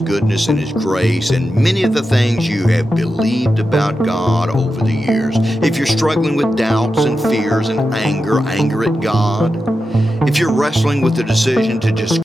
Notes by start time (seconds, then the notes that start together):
Already playing: E3
0.22 A2
0.49 D3
0.76 A3
1.03 A2
1.30 C3
1.57 A2
1.84 A3
2.11 A2
2.38 E3
2.65 A2
2.92 E3
3.19 A3
3.46 A2
3.73 D3
4.00 A3
4.27 A2
4.54 C3
4.81 A2
5.08 A3
5.35 A2
5.62 E3
5.89 A2
6.16 E3
6.43 A3
6.70 A2
6.97 D3
7.24 A3
7.51 A2
7.78 C3
8.05 D3
8.32 C3
8.59 D3
8.86 E3
9.13 A2
9.40 E3
9.67 A3
9.94 A2
10.21 D3
10.49 A3
10.76 A2
11.03 E3
11.30 A2
11.57 A3
11.84 A2
12.11 E3